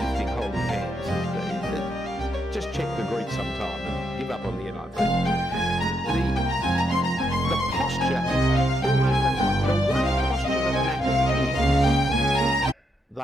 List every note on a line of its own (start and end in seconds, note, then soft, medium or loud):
0.00 0.50 C2 medium
0.00 0.51 C2 soft
0.00 0.51 C2 medium
0.00 1.61 G3 medium
0.00 1.04 A#3 soft
0.00 1.05 C4 soft
0.00 1.06 E4 soft
0.00 0.52 A#4 soft
0.00 0.53 C5 medium
0.00 0.14 G5 medium
0.15 0.20 F5 medium
0.27 0.33 G5 medium
0.41 0.47 G#5 medium
0.53 1.05 E1 medium
0.53 1.06 E2 soft
0.53 1.06 E2 medium
0.53 1.62 G4 medium
0.53 1.62 C5 soft
0.53 0.70 A#5 medium
0.69 0.83 F5 medium
0.81 0.94 C5 medium
0.95 1.10 C#5 medium
1.04 1.60 G#3 soft
1.04 1.61 C4 soft
1.04 1.62 F4 soft
1.04 1.25 D#5 medium
1.09 1.60 F1 medium
1.09 1.60 F2 soft
1.09 1.61 F2 medium
1.24 1.35 F5 medium
1.36 1.51 G5 medium
1.50 1.62 F5 medium
1.61 2.15 A#1 medium
1.61 2.15 A#2 soft
1.61 2.16 A#2 medium
1.61 3.25 C#4 soft
1.61 3.26 G4 soft
1.61 2.72 G4 medium
1.61 2.17 A#4 medium
1.61 1.68 D#5 medium
1.66 2.73 G3 medium
1.78 1.91 C#5 medium
1.92 2.07 D#5 medium
2.06 2.19 F5 medium
2.18 2.71 C2 medium
2.18 2.71 C3 medium
2.18 2.71 C3 soft
2.18 2.73 A#4 soft
2.18 2.25 G5 medium
2.33 2.41 C#5 medium
2.62 2.74 D#5 medium
2.74 3.26 C#2 medium
2.74 3.26 C#3 soft
2.74 3.27 C#3 medium
2.74 3.02 F3 medium
2.74 3.31 A#4 soft
2.74 3.30 A#4 soft
2.74 3.29 F5 medium
3.03 3.30 G3 medium
3.27 3.82 C2 medium
3.27 3.82 C3 soft
3.27 3.83 C3 medium
3.27 4.92 C4 soft
3.27 4.93 G4 soft
3.27 4.75 G4 soft
3.27 4.40 E5 medium
3.31 4.75 G3 soft
3.31 4.78 C5 soft
3.85 4.38 C#2 medium
3.85 4.37 C#3 soft
3.85 4.39 C#3 medium
4.42 4.94 A#1 medium
4.42 4.94 A#2 soft
4.42 4.94 A#2 medium
4.93 6.03 G#3 medium
4.93 6.03 C4 medium
4.93 6.04 F4 medium
4.98 5.47 F1 medium
4.98 5.44 F2 medium
4.98 5.47 F2 medium
4.98 5.07 G#3 medium
4.98 5.06 F5 medium
4.98 5.24 F5 medium
5.25 5.34 G#3 medium
5.25 5.33 G5 medium
5.25 5.53 G5 medium
5.52 6.02 F1 medium
5.52 5.99 F2 medium
5.52 6.03 F2 medium
5.52 5.62 G#3 medium
5.52 5.81 G#5 medium
5.52 5.80 G#5 medium
5.52 5.81 G#5 loud
5.80 5.89 G#3 medium
5.80 5.88 A#5 medium
5.80 5.89 A#5 medium
5.80 6.08 A#5 medium
6.04 6.60 A#3 medium
6.04 6.60 C4 medium
6.04 6.61 E4 medium
6.04 6.36 G#5 medium
6.08 6.54 C2 medium
6.08 6.57 C2 medium
6.08 6.58 C2 medium
6.08 6.17 A#3 medium
6.08 6.16 G#5 medium
6.08 6.17 G#5 medium
6.35 6.44 A#3 medium
6.35 6.49 G5 medium
6.35 6.50 G5 loud
6.35 6.41 G5 medium
6.49 6.55 A#5 medium
6.49 6.63 A#5 medium
6.49 6.62 A#5 medium
6.60 7.12 F1 medium
6.60 7.12 F2 medium
6.60 8.23 G#3 medium
6.60 8.23 C4 medium
6.60 6.71 C4 medium
6.60 8.24 F4 medium
6.60 6.77 G#5 loud
6.60 6.68 G#5 medium
6.60 6.77 G#5 medium
6.64 7.09 F2 medium
6.77 6.82 A#5 medium
6.77 6.83 A#5 medium
6.77 6.91 A#5 medium
6.90 6.99 C4 medium
6.90 6.96 C6 medium
6.90 7.04 C6 medium
6.90 7.05 C6 loud
7.04 7.09 A#5 medium
7.04 7.20 A#5 medium
7.04 7.19 A#5 loud
7.18 7.67 F1 medium
7.18 7.64 F2 medium
7.18 7.67 F2 medium
7.18 7.27 C4 medium
7.18 7.32 G#5 medium
7.18 7.30 G#5 medium
7.18 7.24 G#5 loud
7.31 7.46 C6 medium
7.31 7.38 C6 medium
7.44 7.55 C4 medium
7.44 7.59 C#6 medium
7.44 7.61 C#6 medium
7.44 7.59 C#6 loud
7.59 7.73 C6 medium
7.59 7.74 C6 medium
7.73 8.22 F1 medium
7.73 8.19 F2 medium
7.73 8.22 F2 medium
7.73 7.82 C4 medium
7.73 8.01 A#5 loud
7.73 8.01 A#5 medium
7.73 7.81 A#5 medium
8.00 8.10 C4 medium
8.00 8.28 G#5 loud
8.00 8.08 G#5 medium
8.00 8.09 G#5 medium
8.25 8.77 C2 medium
8.25 8.73 C3 medium
8.25 9.33 C4 medium
8.25 8.37 C4 medium
8.25 9.34 G4 medium
8.25 8.54 D#5 medium
8.25 8.58 D#5 medium
8.25 8.56 D#5 loud
8.30 8.77 C3 medium
8.54 8.64 C4 medium
8.54 8.82 F5 medium
8.54 8.83 F5 medium
8.54 8.82 F5 medium
8.82 9.31 C2 medium
8.82 9.28 C3 medium
8.82 9.32 C3 medium
8.82 8.91 C4 medium
8.82 9.10 G5 medium
8.82 8.91 G5 medium
8.82 9.10 G5 medium
9.08 9.19 C4 medium
9.08 9.37 G#5 medium
9.08 9.38 G#5 medium
9.08 9.40 G#5 medium
9.35 9.86 G1 medium
9.35 9.83 G2 medium
9.35 9.86 G2 medium
9.35 9.89 B3 medium
9.35 9.90 F4 medium
9.35 9.64 G5 medium
9.39 9.47 B3 medium
9.39 9.68 G5 medium
9.64 9.74 B3 medium
9.64 9.91 D5 medium
9.64 9.92 D5 medium
9.64 9.93 D5 medium
9.89 10.41 C2 medium
9.89 10.37 C3 medium
9.89 11.50 C4 medium
9.89 11.51 G4 medium
9.89 10.06 D#5 loud
9.89 10.06 D#5 medium
9.93 10.41 C3 medium
9.93 10.02 C4 medium
9.93 10.05 D#5 medium
10.04 10.19 F5 medium
10.04 10.21 F5 medium
10.04 10.20 F5 medium
10.18 10.29 C4 medium
10.18 10.33 G5 medium
10.33 10.47 F5 medium
10.33 10.46 F5 medium
10.33 10.47 F5 medium
10.45 10.95 C2 medium
10.45 10.92 C3 medium
10.45 10.96 C3 medium
10.45 10.56 C4 medium
10.45 10.73 D#5 medium
10.45 10.76 D#5 medium
10.45 10.74 D#5 medium
10.73 10.84 C4 medium
10.73 10.87 G#5 loud
10.73 10.88 G#5 medium
10.73 10.90 G#5 medium
10.87 11.01 G5 medium
11.00 11.50 C2 medium
11.00 11.47 C3 medium
11.00 11.50 C3 medium
11.00 11.11 C4 medium
11.00 11.27 F5 medium
11.00 11.28 F5 medium
11.00 11.30 F5 medium
11.27 11.35 D#5 loud
11.27 11.56 D#5 medium
11.27 11.57 D#5 medium
11.31 11.39 C4 medium
11.53 12.04 C#2 medium
11.53 12.05 C#3 medium
11.53 12.02 C#3 medium
11.53 12.61 F4 medium
11.53 12.62 A#4 medium
11.53 11.83 F5 loud
11.53 11.83 F5 medium
11.53 11.85 F5 medium
11.58 11.66 A#3 medium
11.83 11.93 A#3 medium
11.83 12.11 G5 loud
11.83 12.10 G5 medium
11.83 12.13 G5 medium
12.09 12.59 C#2 medium
12.09 12.59 C#3 medium
12.09 12.57 C#3 medium
12.09 12.20 A#3 medium
12.09 12.37 G#5 loud
12.09 12.40 G#5 loud
12.37 12.47 A#3 medium
12.37 12.65 A#5 medium
12.37 12.65 A#5 loud
12.37 12.66 A#5 medium
12.61 12.72 C4 medium
12.61 12.72 E4 medium
12.61 12.72 G4 medium
12.61 12.72 G5 loud
12.65 12.72 C2 medium
12.65 12.72 C3 medium
12.65 12.72 E4 medium
12.65 12.72 G5 loud